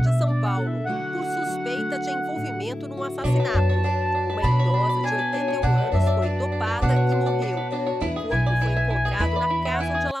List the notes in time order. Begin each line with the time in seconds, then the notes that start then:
Already playing: B2 G3 A3 D4 A4
0.06 E5
0.26 D4 D5
0.45 F#5
0.57 A4
0.66 E5
0.85 D3 F#3 A3 E4 F#5
0.90 F#4
1.18 E4
1.46 F#3 F#4
1.77 A3
2.36 A2
2.66 E4
2.97 F#4
3.24 B2 F#3 B3 D4 F#4 C#5
3.40 B4
3.54 F#2 D4 A5
3.69 C#5
3.83 B3 D4 F#4 C#5
4.15 D4
4.30 B4
4.42 B2 F#3 B3 D4 F#4 C#5 B5
4.59 C#5
4.74 D4
4.89 D5
5.02 B3 D4 F#4 C#5 G#5
5.19 B4
5.33 B3 D4 F#4 C#5
5.48 C#5
5.62 B2 F#3 B3 D4 F#4 C#5 F#5
5.78 B4
5.92 F#2 B3 D4 F#4 C#5 E5
6.07 D5
6.22 B3 D4 F#4 D5
6.52 D4
6.67 B4
6.81 B2 F#3 B3 D4 F#4 C#5 F#5
6.96 C#5
7.12 D4
7.26 D5
7.41 B3 D4 F#4 C#5
7.57 B4
7.71 B3 D4 F#4 C#5
7.87 C#5
8.00 E2 E3 D4 E4 G#4 B4
8.16 G#4
8.30 B1 D4 E4 G#4 B4 G#5
8.46 D5
8.60 E3 D4 E4 G#4 B4
8.77 E5
8.90 E4
9.05 G#4
9.18 E2 E3 D4 E4 G#4 B4 B5
9.36 D5
9.50 E4
9.65 E5
9.73 F#5
9.79 E3 D4 E4 G#4 B4 G#5
9.94 G#4